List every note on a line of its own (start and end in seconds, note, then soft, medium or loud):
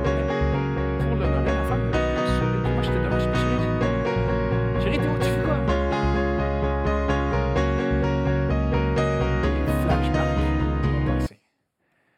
0.00 1.89 C#3 medium
0.04 0.25 C#2 loud
0.04 0.72 C#3 medium
0.04 1.92 F#3 medium
0.04 0.25 A#3 loud
0.04 1.92 A#3 medium
0.04 0.25 C#4 medium
0.04 0.26 F#4 medium
0.04 0.26 C#5 loud
0.28 0.49 A#3 medium
0.28 0.49 C#4 medium
0.28 0.49 F#4 medium
0.28 0.49 G#4 loud
0.41 0.51 C#2 medium
0.52 0.72 C#2 medium
0.52 0.72 A#3 medium
0.52 0.73 C#4 medium
0.52 0.73 F#4 medium
0.52 0.73 A#4 medium
0.76 0.96 C#2 medium
0.76 0.96 A#3 medium
0.76 0.96 C#4 medium
0.76 0.96 F#4 medium
0.76 0.97 C#5 medium
0.99 1.19 C#2 medium
0.99 1.19 A#3 medium
0.99 1.19 C#4 medium
0.99 1.20 F#4 medium
0.99 1.20 C#5 medium
1.23 1.42 C#2 medium
1.23 1.43 A#3 medium
1.23 1.43 C#4 medium
1.23 1.43 F#4 medium
1.23 1.44 D#5 medium
1.46 1.66 C#2 medium
1.46 1.66 A#3 loud
1.46 1.66 C#4 medium
1.46 1.67 F#4 medium
1.46 1.67 C#5 loud
1.69 1.89 A#1 medium
1.69 1.89 A#3 medium
1.69 1.90 C#4 medium
1.69 1.90 F#4 medium
1.69 1.90 C#5 medium
1.93 2.13 B1 loud
1.93 2.60 B2 medium
1.93 3.79 D#3 medium
1.93 5.65 F#3 medium
1.93 2.13 B3 loud
1.93 3.79 B3 medium
1.93 2.13 D#4 medium
1.93 2.14 F#4 medium
1.93 2.14 D#5 loud
2.15 2.36 B3 medium
2.15 2.36 D#4 medium
2.15 2.37 F#4 medium
2.15 2.37 D#5 loud
2.29 2.38 B1 medium
2.39 2.60 B1 medium
2.39 2.60 B3 medium
2.39 2.60 D#4 medium
2.39 2.60 F#4 medium
2.39 2.61 A#4 medium
2.64 2.83 B1 medium
2.64 2.83 B3 medium
2.64 2.84 D#4 medium
2.64 2.84 F#4 medium
2.64 2.84 G#4 medium
2.86 3.07 B1 loud
2.86 3.06 B3 medium
2.86 3.07 D#4 medium
2.86 3.07 F#4 medium
2.86 3.07 B4 medium
3.10 3.30 B1 medium
3.10 3.30 B3 medium
3.10 3.30 D#4 medium
3.10 3.31 F#4 medium
3.10 3.31 D#5 medium
3.33 3.54 B1 medium
3.33 3.53 B3 medium
3.33 3.54 D#4 medium
3.33 3.54 F#4 medium
3.33 3.54 D#5 loud
3.57 3.77 A1 medium
3.57 3.77 B3 medium
3.57 3.77 D#4 medium
3.57 3.78 F#4 medium
3.57 3.78 D#5 medium
3.81 4.00 A#1 loud
3.81 4.48 A#2 medium
3.81 5.67 C#3 medium
3.81 4.01 A#3 loud
3.81 5.67 A#3 medium
3.81 4.01 C#4 medium
3.81 4.01 F#4 medium
3.81 4.02 C#5 loud
4.05 4.24 A#3 loud
4.05 4.25 C#4 medium
4.05 4.25 F#4 medium
4.05 4.25 A#4 loud
4.16 4.26 A#1 medium
4.28 4.47 A#1 medium
4.28 4.48 A#3 medium
4.28 4.48 C#4 medium
4.28 4.48 F#4 medium
4.28 4.48 C#5 medium
4.51 4.70 A#1 medium
4.51 4.71 A#3 medium
4.51 4.71 C#4 medium
4.51 4.71 F#4 medium
4.51 4.72 C#5 medium
4.74 4.94 A#1 loud
4.74 4.94 A#3 medium
4.74 4.94 C#4 medium
4.74 4.95 F#4 medium
4.74 4.95 C#5 medium
4.98 5.17 A#1 medium
4.98 5.18 A#3 medium
4.98 5.18 C#4 medium
4.98 5.18 F#4 medium
4.98 5.19 C#5 medium
5.20 5.41 A#1 medium
5.20 5.41 A#3 loud
5.20 5.41 C#4 medium
5.20 5.41 F#4 loud
5.20 5.42 C#5 loud
5.44 5.64 C2 medium
5.44 5.64 A#3 medium
5.44 5.64 C#4 medium
5.44 5.65 F#4 medium
5.44 5.65 C#5 medium
5.68 5.87 C#2 loud
5.68 9.40 C#3 medium
5.68 6.35 C#3 medium
5.68 5.88 G#3 loud
5.68 7.54 G#3 medium
5.68 5.88 C#4 loud
5.68 7.54 F4 medium
5.68 5.88 F4 loud
5.68 5.89 C#5 loud
5.91 6.11 G#3 loud
5.91 6.11 C#4 medium
5.91 6.12 F4 medium
5.91 6.12 G#4 loud
6.03 6.13 C#2 medium
6.14 6.34 C#2 medium
6.14 6.34 G#3 medium
6.14 6.35 C#4 medium
6.14 6.35 F4 medium
6.14 6.35 C#5 loud
6.38 6.58 C#2 medium
6.38 6.58 G#3 medium
6.38 6.58 C#4 medium
6.38 6.59 F4 medium
6.38 6.59 D#5 medium
6.62 6.81 C#2 medium
6.62 6.82 G#3 medium
6.62 6.82 C#4 medium
6.62 6.82 F4 medium
6.62 6.83 C#5 medium
6.85 7.05 C#2 loud
6.85 7.05 G#3 medium
6.85 7.05 C#4 medium
6.85 7.06 F4 medium
6.85 7.06 D#5 loud
7.08 7.28 C#2 loud
7.08 7.28 G#3 loud
7.08 7.29 C#4 medium
7.08 7.29 F4 loud
7.08 7.29 C#5 loud
7.31 7.52 C2 medium
7.31 7.52 G#3 medium
7.31 7.52 C#4 medium
7.31 7.52 F4 medium
7.31 7.52 A#4 loud
7.56 7.75 C#2 loud
7.56 8.23 C#3 medium
7.56 9.42 F#3 medium
7.56 7.76 A#3 loud
7.56 9.42 A#3 medium
7.56 7.76 C#4 loud
7.56 7.76 F#4 loud
7.56 7.76 C#5 loud
7.78 7.98 A#3 loud
7.78 7.99 C#4 medium
7.78 7.99 F#4 medium
7.78 7.99 C#5 loud
7.91 8.01 C#2 medium
8.02 8.22 C#2 medium
8.02 8.22 A#3 medium
8.02 8.22 C#4 medium
8.02 8.23 F#4 medium
8.02 8.23 A#4 loud
8.25 8.45 C#2 medium
8.25 8.46 A#3 medium
8.25 8.46 C#4 medium
8.25 8.46 F#4 medium
8.25 8.46 C#5 medium
8.49 8.69 C#2 medium
8.49 8.69 A#3 medium
8.49 8.69 C#4 medium
8.49 8.69 F#4 medium
8.49 8.70 D#5 medium
8.72 8.93 C#2 loud
8.72 8.92 A#3 medium
8.72 8.93 C#4 medium
8.72 8.93 F#4 medium
8.72 8.93 A#4 loud
8.96 9.16 C#2 medium
8.96 9.16 A#3 loud
8.96 9.16 C#4 medium
8.96 9.17 F#4 medium
8.96 9.17 D#5 loud
9.20 9.39 C2 medium
9.20 9.40 A#3 medium
9.20 9.40 C#4 medium
9.20 9.40 F#4 medium
9.20 9.40 A#4 loud
9.43 9.63 C#2 loud
9.43 9.67 C#3 medium
9.43 11.27 D#3 medium
9.43 9.67 G#3 medium
9.43 9.67 B3 medium
9.43 9.66 C#4 medium
9.43 11.27 D#4 medium
9.43 9.66 F4 loud
9.43 9.65 B4 loud
9.43 9.68 C#5 loud
9.66 9.86 C#2 medium
9.66 11.27 D#3 medium
9.66 11.27 F3 soft
9.66 9.89 B3 soft
9.66 11.27 B3 medium
9.66 9.90 D#4 medium
9.66 9.89 F4 medium
9.66 9.90 B4 medium
9.66 9.89 D#5 medium
9.89 10.09 C#2 loud
9.89 10.13 C#3 medium
9.89 10.13 G#3 medium
9.89 10.13 B3 medium
9.89 10.12 F4 medium
9.89 10.13 F4 medium
9.89 10.11 B4 loud
9.89 10.13 F5 loud
10.12 10.33 C#2 medium
10.12 10.36 B3 soft
10.12 11.04 D#4 medium
10.12 10.37 F4 soft
10.12 10.36 B4 medium
10.12 11.10 D#5 loud
10.36 10.56 C#2 loud
10.36 10.60 G#3 medium
10.36 10.60 B3 medium
10.36 10.59 F4 medium
10.36 10.58 B4 medium
10.59 10.80 C#2 loud
10.59 10.82 B3 soft
10.59 10.83 F4 medium
10.59 10.83 B4 medium
10.83 11.03 C#2 loud
10.83 11.07 C#3 medium
10.83 11.07 G#3 medium
10.83 11.07 B3 medium
10.83 11.06 F4 medium
10.83 11.05 B4 medium
11.06 11.27 C2 medium
11.06 11.27 B3 medium
11.06 11.27 C#4 medium
11.06 11.27 F4 medium
11.06 11.27 B4 medium
11.06 11.27 C#5 medium